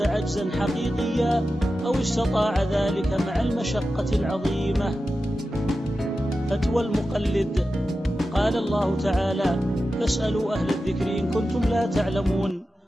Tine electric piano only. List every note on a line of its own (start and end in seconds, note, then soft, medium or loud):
0.00 0.46 F#3 medium
0.00 0.46 B3 medium
0.00 0.47 C#4 medium
0.00 0.46 D#4 medium
0.00 0.46 A#4 medium
0.00 0.65 D#5 medium
0.53 0.94 F#3 medium
0.53 0.94 B3 medium
0.53 0.94 C#4 medium
0.53 0.94 D#4 medium
0.53 0.94 A#4 loud
0.98 1.55 F#3 medium
0.98 1.55 B3 medium
0.98 1.55 C#4 medium
0.98 1.55 D#4 medium
0.98 1.55 A#4 loud
1.61 2.18 F#3 medium
1.61 2.18 B3 medium
1.61 2.18 C#4 medium
1.61 2.18 D#4 medium
1.61 2.18 A#4 loud
2.11 2.24 F5 medium
2.25 2.56 F#3 medium
2.25 2.56 B3 medium
2.25 2.56 C#4 medium
2.25 2.57 D#4 medium
2.25 2.56 A#4 medium
2.25 2.41 D#5 medium
2.42 2.56 C5 medium
2.57 2.73 C#5 medium
2.72 3.28 F#3 medium
2.72 3.28 B3 medium
2.72 3.28 C#4 medium
2.72 3.28 D#4 medium
2.72 2.87 F#4 medium
2.72 2.87 A#4 medium
2.88 3.04 A#4 medium
3.05 3.18 D#5 medium
3.20 3.36 F5 loud
3.35 3.76 F#3 medium
3.35 3.76 B3 medium
3.35 3.76 C#4 medium
3.35 3.76 D#4 medium
3.35 3.76 A#4 medium
3.35 3.50 D#5 medium
3.51 3.66 C#5 medium
3.68 3.81 C5 medium
3.81 4.37 F#3 medium
3.81 4.37 B3 medium
3.81 4.37 C#4 medium
3.81 4.38 D#4 medium
3.81 4.38 B4 medium
4.00 4.13 C5 medium
4.13 4.29 C#5 medium
4.29 4.43 D#5 medium
4.44 4.75 F#3 medium
4.44 4.74 B3 medium
4.44 4.74 C#4 medium
4.44 4.76 D#4 medium
4.44 4.76 A#4 medium
4.44 5.34 F5 medium
4.75 5.45 E3 medium
4.75 5.45 A3 medium
4.75 5.45 B3 medium
4.75 5.45 C#4 medium
4.75 5.45 G#4 medium
5.52 5.95 A3 medium
5.52 5.94 B3 medium
5.52 5.95 C#4 medium
5.52 5.95 E4 medium
5.52 5.95 A4 medium
5.99 6.56 A3 medium
5.99 6.56 B3 medium
5.99 6.56 C#4 medium
5.99 6.56 E4 medium
5.99 6.56 G#4 medium
5.99 6.30 E5 medium
6.32 6.62 F#5 medium
6.62 7.19 A3 medium
6.62 7.19 B3 medium
6.62 7.19 C#4 medium
6.62 7.19 E4 medium
6.62 7.19 G#4 medium
6.62 7.53 E5 medium
7.24 7.56 A3 medium
7.24 7.56 B3 medium
7.24 7.56 C#4 medium
7.24 7.56 E4 medium
7.24 7.56 G#4 medium
7.58 8.47 D#5 medium
7.73 8.29 F#3 medium
7.73 8.29 B3 medium
7.73 8.29 C#4 medium
7.73 8.29 D#4 medium
7.73 8.29 A#4 medium
8.35 8.77 F#3 medium
8.35 8.77 B3 medium
8.35 8.77 C#4 medium
8.35 8.77 D#4 medium
8.35 8.77 F4 loud
8.81 9.38 F#3 medium
8.81 9.38 B3 medium
8.81 9.38 C#4 medium
8.81 9.38 D#4 medium
8.81 9.38 A#4 loud
9.44 9.87 F#3 loud
9.44 9.87 B3 medium
9.44 9.87 C#4 medium
9.44 9.87 D#4 medium
9.44 9.87 G#4 loud
9.92 10.48 F#3 medium
9.92 10.48 B3 medium
9.92 10.48 C#4 medium
9.92 10.48 D#4 medium
9.92 10.48 A#4 medium
10.55 10.97 F#3 medium
10.55 10.97 B3 medium
10.55 10.96 C#4 medium
10.55 10.97 D#4 medium
10.55 10.97 C#5 loud
11.00 11.57 F#3 medium
11.00 11.57 B3 medium
11.00 11.57 C#4 medium
11.00 11.57 D#4 medium
11.00 11.57 F#4 medium
11.00 11.31 F5 medium
11.32 11.63 F#5 medium
11.62 12.19 F#3 medium
11.62 12.20 B3 medium
11.62 12.20 C#4 medium
11.62 12.19 D#4 medium
11.62 12.19 B4 medium
11.62 12.51 F5 medium
12.25 12.51 F#3 medium
12.25 12.51 B3 medium
12.25 12.51 C#4 medium
12.25 12.51 D#4 medium
12.25 12.51 F#4 medium